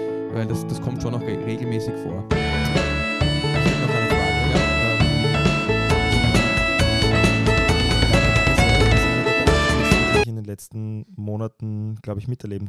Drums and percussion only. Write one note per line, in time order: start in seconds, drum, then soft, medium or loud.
2.31 kick soft
2.31 floor tom medium
2.31 crash medium
2.65 floor tom medium
2.75 kick soft
2.75 snare medium
3.21 kick soft
3.21 floor tom medium
3.54 floor tom medium
3.66 kick medium
3.66 snare medium
4.10 kick medium
4.10 floor tom medium
4.44 floor tom medium
4.55 kick medium
4.55 snare medium
5.00 kick medium
5.00 floor tom medium
5.34 floor tom medium
5.45 kick medium
5.45 snare loud
5.89 kick medium
5.89 floor tom loud
5.89 shaker medium
6.12 kick medium
6.12 shaker medium
6.24 floor tom medium
6.34 kick medium
6.34 snare loud
6.34 shaker loud
6.57 kick medium
6.57 shaker medium
6.79 kick medium
6.79 floor tom loud
6.79 shaker medium
7.02 kick medium
7.02 shaker medium
7.13 floor tom medium
7.24 kick medium
7.24 snare loud
7.24 shaker medium
7.46 kick medium
7.46 shaker medium
7.58 kick loud
7.69 kick loud
7.69 floor tom loud
7.69 shaker medium
7.80 kick loud
7.91 kick medium
7.91 shaker medium
8.02 kick loud
8.02 floor tom medium
8.13 kick loud
8.13 snare loud
8.13 shaker medium
8.25 kick medium
8.36 kick loud
8.36 shaker medium
8.47 kick loud
8.58 kick loud
8.58 floor tom loud
8.58 shaker medium
8.69 kick loud
8.75 kick loud
8.80 kick loud
8.80 shaker medium
8.86 kick loud
8.91 kick loud
8.91 floor tom medium
8.97 kick loud
9.47 kick loud
9.47 floor tom loud
9.47 crash loud
9.47 shaker medium
9.69 floor tom medium
9.69 shaker medium
9.91 kick loud
9.91 snare loud
9.91 floor tom medium
9.91 shaker medium
10.13 floor tom medium
10.13 shaker medium